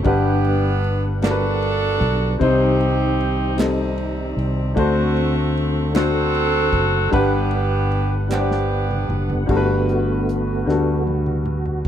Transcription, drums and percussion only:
0.04 kick, ride
0.45 ride
0.84 ride
1.22 snare, clap, ride
1.62 ride
2.01 kick, ride
2.41 kick, ride
2.81 ride
3.21 ride
3.58 snare, clap, ride
3.98 ride
4.39 ride
4.77 kick, ride
5.17 ride
5.57 ride
5.95 snare, clap, ride
6.35 ride
6.73 kick, ride
7.13 kick, ride
7.51 ride
7.92 ride
8.31 snare, clap
8.51 snare
8.91 mid tom
9.10 mid tom
9.30 floor tom
9.49 kick, crash
9.89 closed hi-hat
10.29 closed hi-hat
10.69 snare
11.07 high tom
11.26 mid tom
11.46 mid tom
11.66 floor tom
11.85 crash

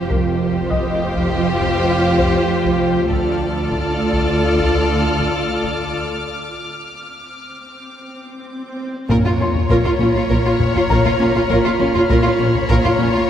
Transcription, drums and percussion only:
0.10 taiko
0.71 taiko
1.16 taiko
1.60 taiko
2.20 taiko
2.65 taiko
3.10 taiko
3.70 taiko
4.15 taiko
4.60 taiko
5.20 taiko
5.65 taiko
9.10 taiko
9.55 taiko low
9.70 taiko
9.86 taiko low
10.30 taiko
10.60 taiko low
10.75 taiko low
10.90 taiko
11.05 taiko low
11.50 taiko
11.95 taiko low
12.10 taiko
12.55 taiko low
12.70 taiko
12.85 taiko low

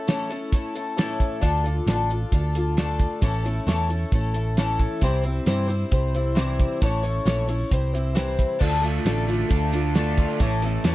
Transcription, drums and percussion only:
0.08 snare, closed hi-hat
0.31 closed hi-hat
0.52 kick, closed hi-hat
0.76 closed hi-hat
0.98 snare, closed hi-hat
1.20 kick, closed hi-hat
1.43 kick, closed hi-hat
1.66 closed hi-hat
1.88 snare, closed hi-hat
2.10 closed hi-hat
2.32 kick, closed hi-hat
2.55 closed hi-hat
2.77 snare, closed hi-hat
3.00 kick, closed hi-hat
3.22 kick, closed hi-hat
3.45 closed hi-hat
3.68 snare, closed hi-hat
3.90 closed hi-hat
4.12 kick, closed hi-hat
4.34 closed hi-hat
4.57 snare, closed hi-hat
4.79 kick, closed hi-hat
5.01 kick, closed hi-hat
5.24 closed hi-hat
5.46 snare, closed hi-hat
5.69 closed hi-hat
5.92 kick, closed hi-hat
6.15 closed hi-hat
6.36 snare, closed hi-hat
6.60 kick, closed hi-hat
6.82 kick, closed hi-hat
7.04 closed hi-hat
7.27 snare, closed hi-hat
7.49 closed hi-hat
7.71 kick, closed hi-hat
7.95 closed hi-hat
8.16 snare, closed hi-hat
8.39 kick, closed hi-hat
8.61 kick, crash
8.84 closed hi-hat
9.06 snare, closed hi-hat
9.29 closed hi-hat
9.50 kick, closed hi-hat
9.73 closed hi-hat
9.95 snare, closed hi-hat
10.17 kick, closed hi-hat
10.39 kick, closed hi-hat
10.62 closed hi-hat
10.84 snare, closed hi-hat

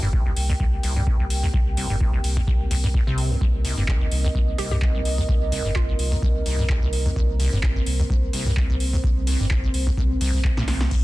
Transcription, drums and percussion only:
0.13 kick
0.36 open hi-hat
0.60 kick
0.83 open hi-hat
1.07 kick
1.30 open hi-hat
1.54 kick
1.77 open hi-hat
2.01 kick
2.24 open hi-hat
2.37 kick
2.47 kick
2.71 open hi-hat
2.94 kick
3.18 open hi-hat
3.41 kick
3.65 open hi-hat
3.88 kick, clap
4.12 open hi-hat
4.35 kick
4.58 open hi-hat
4.82 kick, clap
5.05 open hi-hat
5.29 kick
5.52 open hi-hat
5.76 kick, clap
5.99 open hi-hat
6.22 kick
6.46 open hi-hat
6.69 kick, clap
6.93 open hi-hat
7.16 kick
7.40 open hi-hat
7.63 kick, clap
7.86 open hi-hat
8.10 kick
8.33 open hi-hat
8.57 kick, clap
8.80 open hi-hat
9.04 kick
9.27 open hi-hat
9.51 kick, clap
9.74 open hi-hat
9.87 kick
9.97 kick
10.21 open hi-hat
10.44 kick, clap
10.57 snare
10.68 snare, open hi-hat
10.81 snare
10.91 kick, crash

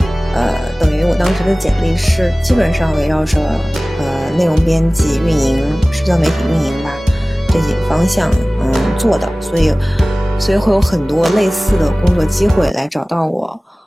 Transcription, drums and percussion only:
0.00 kick, closed hi-hat
0.83 kick, closed hi-hat
1.24 clap, closed hi-hat
2.07 kick, closed hi-hat
2.50 kick, closed hi-hat
3.33 kick, closed hi-hat
3.74 clap, closed hi-hat
4.57 kick, closed hi-hat
4.99 kick, closed hi-hat
5.82 kick, closed hi-hat
6.24 clap, closed hi-hat
7.07 kick, closed hi-hat
7.49 kick, closed hi-hat
8.32 kick, closed hi-hat
8.73 clap, closed hi-hat
9.56 closed hi-hat
9.99 kick, crash
10.82 kick, closed hi-hat
11.23 clap, closed hi-hat
12.07 kick, closed hi-hat
12.49 kick, closed hi-hat

